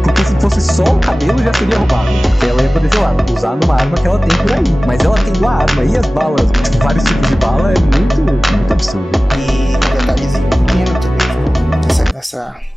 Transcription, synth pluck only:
0.00 F#4
0.17 C#3
0.35 C#3
0.52 F#4
0.69 F#3
0.87 F#3
1.04 B3
1.21 C#3
1.38 F#3
1.55 F#3
1.72 F#3
1.90 F#4
2.07 F#4
2.24 F#3
2.41 B3
2.59 C#3
2.76 F#3
2.93 F#3
3.11 F#3
3.28 F#4
3.45 F#4
3.62 C#3
3.79 C#3
3.97 F#4
4.14 F#3
4.31 F#3
4.48 B3
4.66 C#3
4.83 F#3
5.00 F#3
5.18 G3
5.34 F#4
5.52 F#4
5.69 C#3
5.86 C#3
6.03 F#4
6.21 F#3
6.38 F#3
6.55 B3
6.72 C#3
6.89 F#3
7.07 F#3
7.24 G3
7.41 F#4
7.58 F#4
7.76 F#3
7.93 B3
8.10 C#3
8.28 F#3
8.45 F#3
8.62 F#3
8.79 F#4
8.96 F#4
9.14 F#4
9.31 C#3
9.48 F#4
9.65 F#3
9.82 F#3
10.00 B3
10.17 C#3
10.35 F#3
10.52 F#3
10.69 F#3
10.86 F#4
11.03 F#4
11.21 F#4
11.37 C#3
11.55 F#4
11.72 F#3
11.89 F#3
12.07 B3

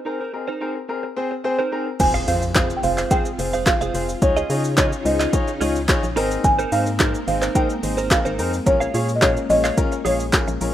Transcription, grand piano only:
0.06 C4 G#4 A#4
0.33 C4 G#4 A#4
0.61 C4 G#4 A#4
0.89 C4 G#4 A#4
1.16 C4 G#4 C5
1.44 C4 G#4 C5
1.72 C4 G#4 A#4
2.00 C4 F4 G#4 C5
2.27 C4 F4 G#4 C5
2.55 C4 F4 G#4 C5
2.83 C4 F4 G#4 C5
3.11 C4 F4 G#4 C5
3.39 C4 F4 G#4 C5
3.66 C4 F4 G#4 C5
3.94 C4 F4 G#4 C5
4.22 D#4 F4 G#4 C#5
4.50 D#4 F4 G#4 C#5
4.77 D#4 F4 G#4 C#5
5.05 D#4 F4 G#4 C5
5.33 D#4 F4 G#4 C#5
5.61 D#4 F4 G#4 C#5
5.89 D#4 F4 G#4 C#5
6.16 C4 D#4 G#4 A#4
6.72 C4 D#4 G#4 A#4
7.00 C4 D#4 G#4 A#4
7.27 C4 D#4 G#4 C5
7.55 C4 D#4 G#4 A#4
7.83 C4 D#4 G#4 C5
8.11 C4 D#4 G#4 A#4
8.38 C4 D#4 G#4 A#4
8.66 C#4 F4 G#4 A#4
8.94 C#4 F4 G#4 C#5
9.22 C#4 F4 G#4 A#4
9.50 C#4 F4 G#4 C#5
9.77 C#4 F4 G#4 A#4
10.05 C#4 F4 G#4 C#5
10.33 C#4 F4 G#4 A#4
10.61 C#4 F4 G#4 A#4

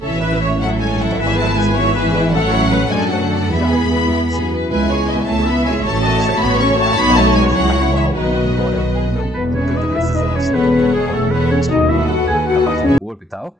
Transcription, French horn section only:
0.05 C#4 E4
1.21 B3
2.33 A3 C#4
2.89 D4
3.50 G#3 E4
4.71 B3
5.85 A3 F#4
6.96 F#3 D#4
7.54 G#3 E4
8.15 F#3 F#4
9.35 B3
9.57 C#4
9.77 D#4
9.96 E4
10.15 D#4
10.35 C#4
10.55 B3
10.96 G#3
11.14 A3
11.33 B3
11.52 C#4
11.70 D#4
11.90 E4
12.10 F#4
12.30 G#4
12.47 F#4
12.68 D#4
12.85 C#4

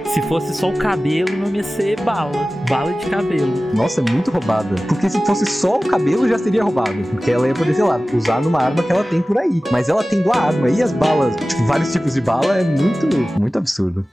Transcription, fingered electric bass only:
0.22 D2
0.58 D2
0.93 F#2
1.63 D2
1.98 E2
2.51 D2
3.03 E2
3.39 D2
3.74 C#2
4.42 B1
5.30 C#2
5.82 B1
6.17 A1
6.53 A1
7.22 A1
7.56 B1
8.08 A1
8.60 B1
10.34 E2
12.43 F#2
12.78 D2
13.12 E2

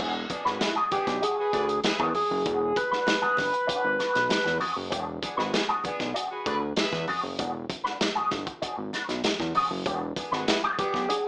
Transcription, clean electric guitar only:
0.00 D4 F#4 G#4
0.15 muted clean electric guitar stroke
0.30 muted clean electric guitar stroke
0.45 D4 F#4 B4
0.60 muted clean electric guitar stroke
0.76 D4 F#4 G#4
1.07 muted clean electric guitar stroke
1.22 D4 F#4 G#4
1.38 muted clean electric guitar stroke
1.53 D4 F#4 B4
1.69 muted clean electric guitar stroke
1.84 muted clean electric guitar stroke
1.99 D4 F#4 G#4
2.30 muted clean electric guitar stroke
2.46 D4 F#4 G#4
2.61 muted clean electric guitar stroke
2.75 muted clean electric guitar stroke
2.91 D4 F#4 B4
3.22 D4 F#4 G#4
3.53 muted clean electric guitar stroke
3.67 D4 F#4 G#4
3.83 muted clean electric guitar stroke
3.98 D4 F#4 B4
4.13 muted clean electric guitar stroke
4.29 muted clean electric guitar stroke
4.44 muted clean electric guitar stroke
4.60 D4 F#4 G#4
4.76 muted clean electric guitar stroke
4.90 D4 F#4 G#4
5.23 muted clean electric guitar stroke
5.37 D4 F#4 B4
5.53 muted clean electric guitar stroke
5.69 D4 F#4 G#4
5.84 muted clean electric guitar stroke
5.99 muted clean electric guitar stroke
6.14 D4 F#4 G#4
6.30 muted clean electric guitar stroke
6.46 D4 F#4 B4
6.61 muted clean electric guitar stroke
6.76 muted clean electric guitar stroke
6.92 muted clean electric guitar stroke
7.07 D4 F#4 G#4
7.24 muted clean electric guitar stroke
7.39 D4 F#4 G#4
7.53 muted clean electric guitar stroke
7.69 muted clean electric guitar stroke
7.84 D4 F#4 B4
8.00 muted clean electric guitar stroke
8.15 D4 F#4 G#4
8.31 muted clean electric guitar stroke
8.46 muted clean electric guitar stroke
8.62 D4 F#4 G#4
8.78 muted clean electric guitar stroke
8.93 D4 F#4 B4
9.09 muted clean electric guitar stroke
9.24 muted clean electric guitar stroke
9.40 muted clean electric guitar stroke
9.55 D4 F#4 G#4
9.70 muted clean electric guitar stroke
9.86 D4 F#4 G#4
10.01 muted clean electric guitar stroke
10.17 muted clean electric guitar stroke
10.31 D4 F#4 B4
10.48 muted clean electric guitar stroke
10.64 D4 F#4 G#4
10.94 muted clean electric guitar stroke
11.09 D4 F#4 G#4

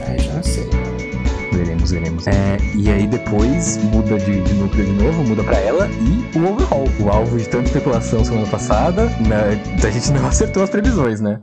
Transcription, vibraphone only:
Already playing: C#5
0.47 A4
2.87 E5
3.26 E5
3.93 C#5
4.67 B4
4.74 A4
7.14 B4
7.54 C#5
8.21 F#5
8.60 E5
9.01 F#5
10.07 D5
10.33 D5
10.60 D5

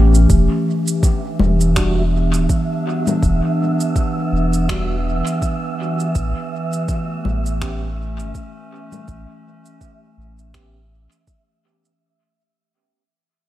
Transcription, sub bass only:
Already playing: A1
0.30 E1
1.39 E1
2.34 D1
3.23 E1
4.32 E1
6.15 A1
7.25 A1
8.19 G1
9.08 A1
10.18 A1

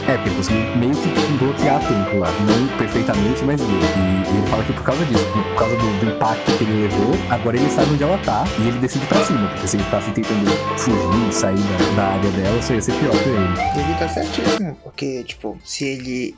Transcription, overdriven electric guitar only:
0.03 A2 G3 C#4 E4
0.25 muted overdriven electric guitar stroke
0.48 A2 G3 C#4 E4
1.03 A2 G3 C#4 E4
1.14 A2 G3 C#4 E4
1.35 A2 G3 C#4 E4
1.69 muted overdriven electric guitar stroke
1.80 A2 G3 C#4 E4
2.24 A2 G3 C#4 E4
2.69 A2 G3 C#4 E4
2.92 muted overdriven electric guitar stroke
3.14 A2 G3 C#4 E4
3.69 A2 G3 C#4 E4
3.80 A2 G3 C#4 E4
4.01 A2 G3 C#4 E4
4.35 muted overdriven electric guitar stroke
4.47 D3 A3 C4 F#4
4.90 D3 A3 C4 F#4
5.35 D3 A3 C4 F#4
5.57 muted overdriven electric guitar stroke
5.79 D3 A3 C4 F#4
6.35 D3 A3 C4 F#4
6.46 D3 A3 C4 F#4
6.68 D3 A3 C4 F#4
7.02 muted overdriven electric guitar stroke
7.13 D3 A3 C4 F#4
7.57 D3 A3 C4 F#4
8.01 D3 A3 C4 F#4
8.23 muted overdriven electric guitar stroke
8.45 D3 A3 C4 F#4
9.01 D3 A3 C4 F#4
9.12 D3 A3 C4 F#4
9.34 D3 A3 C4 F#4
9.67 muted overdriven electric guitar stroke
9.79 A2 G3 C#4 E4
10.23 A2 G3 C#4 E4
10.67 A2 G3 C#4 E4
10.90 muted overdriven electric guitar stroke
11.11 A2 G3 C#4 E4
11.67 A2 G3 C#4 E4
11.78 A2 G3 C#4 E4
12.00 A2 G3 C#4 E4
12.34 muted overdriven electric guitar stroke
12.45 A2 G3 C#4 E4
12.89 A2 G3 C#4 E4
13.34 A2 G3 C#4 E4
13.56 muted overdriven electric guitar stroke
13.78 A2 G3 C#4 E4
14.34 A2 G3 C#4 E4
14.45 A2 G3 C#4 E4

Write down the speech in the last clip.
É, porque ele conseguiu meio que bloquear tempo lá. Não perfeitamente, mas deu. E, e ele fala que por causa disso, por causa do, do, impacto que ele levou, agora ele sabe onde ela tá e ele decide para cima, porque se ele ficasse tentando fugir e sair da, da área dela, só ia ser pior pra ele. Ele tá certíssimo, porque, tipo, se ele.